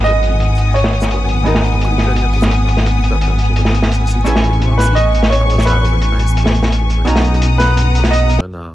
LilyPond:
<<
  \new Staff \with { instrumentName = "String section" } { \time 4/4 \key gis \minor \tempo 4 = 171 << { <fis'' dis'''>1~ | <fis'' dis'''>1~ | <fis'' dis'''>1 | cis'''1~ |
cis'''1 | <fis'' dis'''>1 | } \\ { <b gis''>1~ | <b gis''>1~ | <b gis''>1~ | <b gis''>1~ |
<b gis''>1 | <b ais''>1 | } >> }
  \new Staff \with { instrumentName = "Grand piano" } { \time 4/4 \key gis \minor dis''2 cis''4. r8 | r1 | r1 | r4. b'8 dis''4 cis''4 |
b'2 r2 | r4. b'4. dis''4 | }
  \new Staff \with { instrumentName = "Hollow-body jazz guitar" } { \time 4/4 \key gis \minor <gis b dis' fis' ais''>1 | <gis b dis' fis' ais'>1~ | <gis b dis' fis' ais'>1 | <a cis' e' gis' b'>1~ |
<a cis' e' gis' b'>1 | <b cis' dis' fis' ais''>1 | }
  \new Staff \with { instrumentName = "Detuned saw bass" } { \clef bass \time 4/4 \key gis \minor gis,,1~ | gis,,1~ | gis,,1 | a,,1~ |
a,,1 | b,,1 | }
  \new DrumStaff \with { instrumentName = "Drums" } \drummode { \time 4/4 hh8 hh8 hh8 hh8 hh16 sn16 hh16 sn16 hh8 hh8 | hh16 sn16 hh16 hh16 hh8 <hh sn>8 hh8 hh16 sn16 hh8 hh16 sn16 | hh8 hh8 hh8 hh8 hh16 sn16 hh16 sn16 hh8 hh8 | hh16 sn16 hh16 hh16 hh8 <hh sn>8 hh8 hh16 sn16 hh8 hh16 sn16 |
hh8 hh8 hh8 hh8 hh16 sn16 hh16 sn16 hh8 hh8 | hh16 sn16 hh16 hh16 hh8 <hh sn>8 hh8 hh16 sn16 hh8 hh8 | }
>>